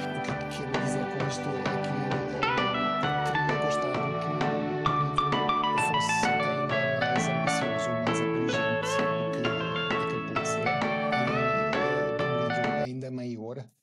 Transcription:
Already playing: fingered electric bass G1, steel-string acoustic guitar G2 D3 G3 B3 G4, violin section B3 D4 G4, upright piano G4 B4 E5, pedal steel guitar B4 D5 G5
0.11 steel-string acoustic guitar B3 G4, cajon slap
0.28 fingered electric bass D2, steel-string acoustic guitar D3, upright piano G4 B4 D5, cajon bass
0.58 cajon slap
0.73 steel-string acoustic guitar D3 G3 B3 G4, upright piano G4 B4 D5, cajon slap
1.01 steel-string acoustic guitar B3 G4, cajon slap
1.17 fingered electric bass G1, steel-string acoustic guitar G2, upright piano G4 B4 D5, cajon bass
1.49 cajon slap
1.64 steel-string acoustic guitar D3 G3 B3 G4, upright piano G4 B4 D5, cajon slap
1.95 cajon slap
2.10 fingered electric bass D2, steel-string acoustic guitar D3, upright piano G4 B4 D5, cajon bass
2.41 pedal steel guitar B4, cajon slap
2.57 steel-string acoustic guitar D3 G3 B3 G4, upright piano G4 B4 D5, pedal steel guitar D5, cajon slap
2.74 pedal steel guitar E5
2.87 cajon slap
3.01 fingered electric bass D2, steel-string acoustic guitar D3, violin section A3 F#4, upright piano F#4 A4 D5, pedal steel guitar B4 D5 F#5, cajon bass
3.29 pedal steel guitar A4, cajon slap
3.35 pedal steel guitar A5
3.48 steel-string acoustic guitar D3 A3 D4 F#4, upright piano F#4 A4 D5, pedal steel guitar D5, cajon slap
3.78 steel-string acoustic guitar D4 F#4, cajon slap
3.94 fingered electric bass A1, steel-string acoustic guitar A2, upright piano F#4 A4 E5, cajon bass
4.25 cajon slap
4.41 steel-string acoustic guitar D3 A3 D4 F#4, upright piano F#4 A4 D5, cajon slap
4.70 steel-string acoustic guitar D4 F#4, cajon slap
4.86 fingered electric bass D2, steel-string acoustic guitar D3, upright piano F#4 A4 D5, pedal steel guitar D6, cajon bass
5.16 pedal steel guitar D6, cajon slap
5.32 steel-string acoustic guitar D3 A3 D4 F#4, upright piano F#4 A4 D5, pedal steel guitar B5, cajon slap
5.49 pedal steel guitar D6
5.62 pedal steel guitar B5, cajon slap
5.78 fingered electric bass A1, steel-string acoustic guitar A2, upright piano F#4 A4 D5, pedal steel guitar A5, cajon bass
5.94 pedal steel guitar B5
6.07 pedal steel guitar A5, cajon slap
6.23 steel-string acoustic guitar D3 A3 D4 F#4, upright piano F#4 A4 D5, pedal steel guitar F#5, cajon slap
6.40 pedal steel guitar D5
6.53 steel-string acoustic guitar D4 F#4, cajon slap
6.69 fingered electric bass A1, steel-string acoustic guitar A2, upright piano E4 A4 C#5, pedal steel guitar C#5 E5, cajon bass
6.99 pedal steel guitar D5 F#5, cajon slap
7.15 steel-string acoustic guitar E3 A3 C#4 E4, upright piano E4 A4 C#5, pedal steel guitar A4 D5 E5 G5, cajon slap
7.38 pedal steel guitar C#5
7.45 steel-string acoustic guitar C#4 E4, pedal steel guitar D5 F#5, cajon slap
7.60 fingered electric bass E1, steel-string acoustic guitar E2, upright piano E4 A4 C#5, pedal steel guitar C#5 E5, cajon bass
7.91 cajon slap
8.07 steel-string acoustic guitar E3 A3 C#4 E4, upright piano E4 A4 C#5, pedal steel guitar E4 A4, cajon slap
8.36 steel-string acoustic guitar C#4 E4, cajon slap
8.49 fingered electric bass A1, pedal steel guitar B4, cajon bass
8.53 steel-string acoustic guitar A2, upright piano E4 A4 C#5, pedal steel guitar A4 C#5
8.82 pedal steel guitar A4 C#5, cajon slap
8.99 steel-string acoustic guitar E3 A3 C#4 E4, upright piano E4 A4 C#5, cajon slap
9.27 steel-string acoustic guitar C#4 E4, cajon slap
9.44 fingered electric bass E1, steel-string acoustic guitar E2, upright piano E4 A4 C#5, clean electric guitar F5, cajon bass
9.60 clean electric guitar C5
9.74 clean electric guitar F5, cajon slap
9.89 steel-string acoustic guitar E3 A3 C#4 E4, upright piano E4 A4 C#5, clean electric guitar E5, cajon slap
10.20 cajon slap
10.36 fingered electric bass A1, steel-string acoustic guitar A2, upright piano F#4 A4 D5, pedal steel guitar A4 E5, cajon bass
10.66 pedal steel guitar D5 F#5, cajon slap
10.81 steel-string acoustic guitar D3 A3 D4 F#4, upright piano F#4 A4 D5, pedal steel guitar A4 C#5 D5 G5, cajon slap
11.02 pedal steel guitar D5
11.11 pedal steel guitar D5 F#5, cajon slap
11.27 fingered electric bass D2, steel-string acoustic guitar A3, upright piano F#4 A4 D5, pedal steel guitar A4 E5, cajon bass
11.57 cajon slap
11.72 steel-string acoustic guitar D3 A3 D4 F#4, upright piano F#4 A4 D5, pedal steel guitar A4 D5, cajon slap
12.03 steel-string acoustic guitar D4 F#4, cajon slap
12.19 fingered electric bass A1, steel-string acoustic guitar A2, upright piano F#4 A4 D5, pedal steel guitar A4 D5, cajon bass
12.48 pedal steel guitar D5 F#5, cajon slap
12.63 fingered electric bass C#2, steel-string acoustic guitar D3 A3 D4 F#4, upright piano F#4 A4 D5, cajon slap

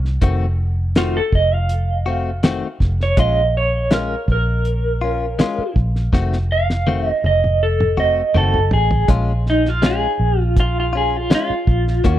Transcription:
Already playing: fingered electric bass C2
0.05 snare
0.22 fingered electric bass F1, clean electric guitar D#3 A3 C4 F#4, kick, closed hi-hat
0.95 clean electric guitar D#3 A3 C4 F4 F#4, snare, closed hi-hat
1.17 clean electric guitar A4
1.32 fingered electric bass F1, clean electric guitar D#5, kick
1.54 clean electric guitar F5
1.69 closed hi-hat
2.06 clean electric guitar A3 C4 F#4
2.43 clean electric guitar D#3 A3 C4 F#4, snare, closed hi-hat
2.80 fingered electric bass F1, kick, snare
3.00 clean electric guitar C#5, snare
3.17 fingered electric bass A#1, clean electric guitar G#3 C#4 F4 D#5, kick, closed hi-hat
3.57 clean electric guitar C#5
3.91 clean electric guitar G#3 C#4 F4 A#4, snare, closed hi-hat
4.28 fingered electric bass A#1, clean electric guitar A#4, kick
4.65 closed hi-hat
5.01 clean electric guitar C#4 F4
5.39 clean electric guitar G#3 C#4 F4, snare, closed hi-hat
5.58 muted fingered electric bass stroke
5.76 fingered electric bass A#1, kick
5.96 snare
6.13 fingered electric bass F1, clean electric guitar D#3 A3 C4 F#4, kick, snare
6.33 snare
6.52 clean electric guitar F5
6.70 snare
6.87 clean electric guitar D#3 A3 C4 F#4, high tom
7.08 clean electric guitar D#5
7.24 fingered electric bass F1, clean electric guitar D#5, high tom
7.44 mid tom
7.63 clean electric guitar A4
7.80 mid tom
7.97 clean electric guitar A3 C4 F#4 D#5, mid tom
8.34 fingered electric bass F#1, clean electric guitar D#3 A3 C4 F#4 A4, mid tom
8.54 floor tom
8.71 fingered electric bass A1, clean electric guitar G#4, floor tom
8.91 floor tom
9.08 fingered electric bass A#1, clean electric guitar G#3 C#4 F4, kick, closed hi-hat
9.46 clean electric guitar D#4, snare
9.66 clean electric guitar F4, snare
9.82 clean electric guitar G#3 C#4 F4 G#4, snare, closed hi-hat
10.20 fingered electric bass A#1
10.42 clean electric guitar F4
10.56 clean electric guitar F4, kick, closed hi-hat
10.80 clean electric guitar F4
10.93 clean electric guitar C#4 F4
10.97 clean electric guitar G#4
11.17 clean electric guitar F4
11.30 clean electric guitar G#3 C#4 F4, snare, closed hi-hat
11.35 clean electric guitar F4
11.50 muted fingered electric bass stroke
11.67 fingered electric bass A#1, kick
11.88 snare
12.04 fingered electric bass D#2, clean electric guitar D#3 A#3 C#4 F#4, kick, closed hi-hat

